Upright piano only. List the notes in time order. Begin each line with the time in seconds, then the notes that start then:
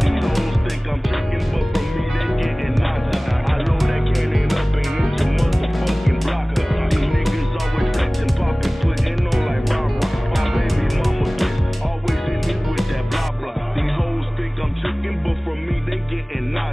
Already playing: F#2 D#3 F#3 A#3 C#4
0.22 F#2 D#3 F#3 A#3 C#4
1.04 E3 F#3 G#3 D#4
2.28 E3 F#3 G#3 D#4
2.41 D#3 A#3 B3 C#4
2.94 D#3 A#3 B3 C#4
3.81 B2 F#3 G#3 A#3
5.01 B2 F#3 G#3 A#3
5.20 F#2 D#3 F#3 A#3 C#4
5.74 F#2 D#3 F#3 A#3 C#4
6.56 E3 F#3 G#3 D#4
7.80 E3 F#3 G#3 D#4
7.93 D#3 A#3 B3 C#4
8.46 D#3 A#3 B3 C#4
9.33 B2 F#3 G#3 A#3
10.53 B2 F#3 G#3 A#3
10.71 F#2 D#3 F#3 A#3 C#4
11.25 F#2 D#3 F#3 A#3 C#4
12.07 E3 F#3 G#3 D#4